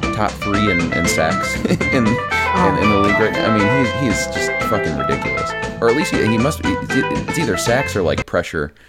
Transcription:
0.03 C2 E4 D5, kick, cross-stick, closed hi-hat, maracas
0.28 C4, muted clean electric guitar stroke, closed hi-hat, maracas
0.41 C2 D5, closed hi-hat
0.54 C4 E5, kick, cross-stick, closed hi-hat, maracas
0.67 C5
0.79 C3 B3, cross-stick, closed hi-hat, low conga, maracas
0.92 E5, closed hi-hat, high conga, maracas
1.04 G2 C4 C5, kick, snare, maracas
1.18 D5, high conga
1.30 E4 E5, high tom, high conga, maracas
1.42 C2 C5, high conga, maracas
1.55 kick, mid tom, high conga, maracas
1.68 mid tom, high conga
1.80 C5, floor tom, low conga, maracas
1.92 A1 D5, floor tom, low conga
2.06 G1 D4 B4, kick, cross-stick, maracas
2.18 D5
2.31 E1 C3 B3 A4 G5, closed hi-hat, maracas
2.46 D3 B4
2.57 B3 D5, kick, cross-stick, maracas
2.70 E2
2.82 B3 B4 D5, cross-stick, closed hi-hat, maracas
2.86 F#3
2.95 D5
3.08 A1 A3 C4 E5, kick, maracas
3.20 A4, cross-stick
3.33 A1 E3 E4 C5, closed hi-hat, maracas
3.47 E5
3.59 E3 A4 B4, kick, cross-stick, maracas
3.72 F#1 C5
3.84 E3 C5, closed hi-hat, maracas
4.10 C2 C4 C5, kick, cross-stick, maracas
4.34 A1 B3 G4, closed hi-hat, maracas
4.48 C5
4.60 B3 E5, kick, cross-stick, maracas
4.74 A1 G4
4.85 B3, closed hi-hat, maracas
5.00 E5
5.11 A1 C4 A4, kick, maracas
5.24 C5, cross-stick
5.37 A1 E5, closed hi-hat, maracas
5.50 A4
5.62 kick, cross-stick, maracas
5.76 A1
5.88 A4, closed hi-hat, maracas
6.01 C5
6.12 G1 D4 G4, kick, cross-stick, maracas
6.27 B4
6.38 E1 B3 D5, closed hi-hat, maracas
6.63 B3 B4, kick, cross-stick, maracas
6.77 G#1
6.89 B3 G4, cross-stick, closed hi-hat, maracas
7.03 B4
7.15 A1 C4, kick, maracas
7.28 A4, cross-stick
7.40 A1 E4, closed hi-hat, maracas
7.54 E5
7.66 A4, kick, cross-stick, maracas
7.79 F#1 C5
7.92 closed hi-hat, maracas
8.18 C2 C4 C5, kick, cross-stick, maracas

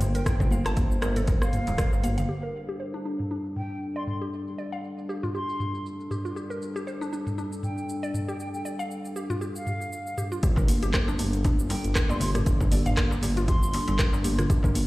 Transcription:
Already playing: G1 A#3 F4 C5
0.00 closed hi-hat, mid tom, darbuka tek, high conga, darbuka dum, shaker
0.15 A#4 G5, closed hi-hat, shaker
0.26 G1 G5, kick, cross-stick, closed hi-hat, shaker
0.40 G5, kick, darbuka tek, darbuka dum, low conga, shaker
0.51 F5, high conga, shaker
0.65 G1 A5, cross-stick, closed hi-hat, darbuka tek, shaker
0.76 kick, closed hi-hat, high conga, shaker
0.92 shaker
1.02 G1 A#4, cross-stick, closed hi-hat, darbuka ka, darbuka tek, high conga, shaker
1.16 A4, closed hi-hat, mid tom, shaker
1.27 A#4, kick, closed hi-hat, darbuka tek, low conga, shaker
1.42 G1 F5, cross-stick, shaker
1.53 closed hi-hat, mid tom, high conga, shaker
1.67 D1, closed hi-hat, darbuka ka, darbuka tek, low conga, shaker
1.78 D5, kick, cross-stick, closed hi-hat, shaker
1.93 G1, darbuka tek, shaker
2.03 F5, closed hi-hat, mid tom, high conga, shaker
2.18 F5, closed hi-hat, darbuka dum, shaker
2.29 G3 D4 G4 A4
2.43 A#4, shaker
2.55 shaker
2.69 G4, shaker
2.80 C5, shaker
2.94 D4, shaker
3.05 D4, shaker
3.20 mid tom, shaker
3.31 D4, shaker
3.46 shaker
3.56 G5, mid tom, shaker
3.71 shaker
3.82 shaker
3.96 D5 C6, shaker
4.07 C6, mid tom, shaker
4.22 G4, shaker
4.33 shaker
4.47 shaker
4.58 D5, shaker
4.72 F5, shaker
4.84 shaker
4.98 shaker
5.09 G4, shaker
5.23 F4, mid tom, shaker
5.35 G4 C6, shaker
5.49 shaker
5.60 mid tom, shaker
5.75 shaker
5.86 shaker
6.00 shaker
6.11 G4, mid tom, shaker
6.25 F4, shaker
6.36 G4, shaker
6.50 A#4, shaker
6.62 shaker
6.76 G4, shaker
6.87 C5, shaker
7.01 D4, shaker
7.13 D4, shaker
7.27 mid tom, shaker
7.38 D4, shaker
7.53 shaker
7.63 G5, mid tom, shaker
7.78 shaker
7.89 shaker
8.03 D5, shaker
8.14 mid tom, shaker
8.28 G4 G5, shaker
8.40 G5, shaker
8.54 G5, shaker
8.65 D5, shaker
8.79 F5, shaker
8.91 shaker
9.05 shaker
9.16 G4, shaker
9.30 F4, mid tom, shaker
9.41 G4, shaker
9.56 F5, shaker
9.67 mid tom, shaker
9.81 shaker
9.92 shaker
10.07 shaker
10.18 G4, mid tom, shaker
10.32 F4, shaker
10.43 G1 G3 D4 G4 A4, kick, closed hi-hat, shaker
10.56 A#4, kick, darbuka tek, low conga, darbuka dum, shaker
10.68 open hi-hat, high conga, shaker
10.83 G1 G4, closed hi-hat, shaker
10.93 C5, kick, cross-stick, clap, closed hi-hat, high conga, shaker
11.08 D4, darbuka tek, shaker
11.19 G1 D4, open hi-hat, high conga, shaker
11.33 closed hi-hat, shaker
11.45 D4, kick, closed hi-hat, mid tom, darbuka ka, high conga, shaker
11.59 G1, shaker
11.70 G5, open hi-hat, darbuka tek, low conga, shaker
11.84 G1, closed hi-hat, shaker
11.95 kick, cross-stick, clap, closed hi-hat, shaker
12.09 G1 D5 C6, darbuka tek, high conga, shaker
12.20 C6, open hi-hat, darbuka tek, high conga, darbuka dum, shaker
12.35 G4, cross-stick, closed hi-hat, mid tom, shaker
12.46 G1, kick, closed hi-hat, shaker
12.61 kick, darbuka tek, darbuka dum, low conga, shaker
12.72 D5, open hi-hat, high conga, shaker
12.86 G1 F5, closed hi-hat, mid tom, shaker
12.97 kick, cross-stick, clap, closed hi-hat, high conga, shaker
13.11 darbuka tek, shaker
13.22 G1 G4, mid tom, open hi-hat, darbuka ka, high conga, shaker
13.37 F4, closed hi-hat, shaker
13.48 G4 C6, kick, closed hi-hat, mid tom, low conga, shaker
13.62 G1, shaker
13.73 open hi-hat, high conga, darbuka tek, shaker
13.88 G1, closed hi-hat, darbuka ka, darbuka tek, low conga, shaker
13.99 kick, cross-stick, clap, closed hi-hat, shaker
14.13 G1, darbuka tek, shaker
14.24 G4, open hi-hat, high conga, shaker
14.39 F4, cross-stick, closed hi-hat, darbuka dum, shaker
14.50 G1 G4, kick, closed hi-hat, shaker
14.63 A#4, kick, darbuka tek, darbuka dum, low conga, shaker
14.75 open hi-hat, high conga, shaker

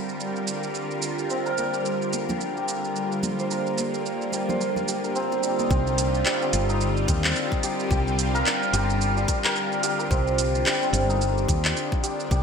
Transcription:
Already playing: C2 D3 G3 C4 F4 A#4
0.09 shaker
0.20 shaker
0.36 shaker
0.47 shaker
0.63 shaker
0.75 shaker
0.91 shaker
1.02 shaker
1.19 shaker
1.30 C4, shaker
1.46 A#4, shaker
1.58 A#4, high conga, shaker
1.74 shaker
1.85 shaker
2.02 shaker
2.13 high bongo, high conga, shaker
2.29 A#3, high bongo, high conga, low conga, shaker
2.41 shaker
2.57 G4, shaker
2.68 shaker
2.84 shaker
2.96 shaker
3.12 shaker
3.23 high conga, low conga, shaker
3.39 C5, shaker
3.51 A#4, shaker
3.67 shaker
3.78 C5, high conga, shaker
3.94 shaker
4.06 shaker
4.21 shaker
4.32 G3, high bongo, high conga, shaker
4.49 C5, high bongo, high conga, low conga, shaker
4.60 A#4, shaker
4.76 low conga, shaker
4.88 G4, shaker
5.04 A#4, shaker
5.15 C4, shaker
5.32 high bongo, shaker
5.43 G3, high bongo, shaker
5.59 D#4, high conga, shaker
5.70 C2 C4, kick, shaker
5.87 shaker
5.98 closed hi-hat, shaker
6.08 C4
6.14 shaker
6.25 G3, clap, shaker
6.42 C4, shaker
6.53 G1, closed hi-hat, shaker
6.69 D#4, shaker
6.81 shaker
6.97 shaker
7.08 D#2 G3, kick, closed hi-hat, shaker
7.24 clap, shaker
7.36 shaker
7.52 kick, shaker
7.63 G4, closed hi-hat, shaker
7.80 shaker
7.91 C2 G4, kick, shaker
8.07 shaker
8.19 closed hi-hat, shaker
8.35 A#4, shaker
8.46 clap, shaker
8.63 shaker
8.73 G1 G4, closed hi-hat, shaker
8.90 shaker
9.01 shaker
9.17 G3, shaker
9.28 A#4, kick, closed hi-hat, shaker
9.44 A#4, clap, shaker
9.56 shaker
9.72 shaker
9.83 G4, closed hi-hat, shaker
9.99 A#4, shaker
10.11 C2 C4, kick, shaker
10.27 shaker
10.38 closed hi-hat, shaker
10.55 shaker
10.66 G3, clap, shaker
10.82 C4, shaker
10.93 G1, closed hi-hat, shaker
11.10 D#4, shaker
11.20 D4, shaker
11.38 shaker
11.49 D#2 G3, kick, closed hi-hat, shaker
11.65 clap, shaker
11.77 shaker
11.92 kick, shaker
12.04 G4, closed hi-hat, shaker
12.20 shaker
12.31 C2 G4, kick, shaker

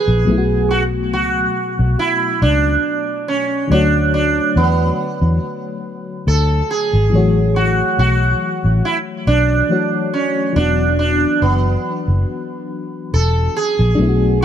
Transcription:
Already playing: D3 E3 F#3 B3 E4 G#4
0.07 A#1
0.24 B1 B2 F#3 A3
0.29 B3 E4
0.38 F#4
0.71 F#4
1.13 C#2 F#4
1.79 B1
1.99 E4
2.41 C#2 D4
3.28 C#4
3.67 D2 D3 F#3 A3
3.71 D4 F#4 C#5
4.14 D4
4.56 E2 B3
5.21 E2
6.27 D2 A4
6.71 G#4
6.93 G#1
7.10 A1 E3 F#3 A3
7.15 F#4 C#5
7.56 F#4
7.98 B1 F#4
8.64 A1
8.85 E4
9.27 B1 D4
9.69 E3 F#3 A3 F#4 C#5
10.13 C#4
10.53 E1 E3 F#3 B3 D4
10.58 D4 F#4
10.99 D4
11.41 F#1 B3
12.07 F#1
13.13 E1 A4
13.56 G#4
13.79 A#1
13.95 B1 F#3 A3 D4
14.01 B3 E4
14.09 F#4

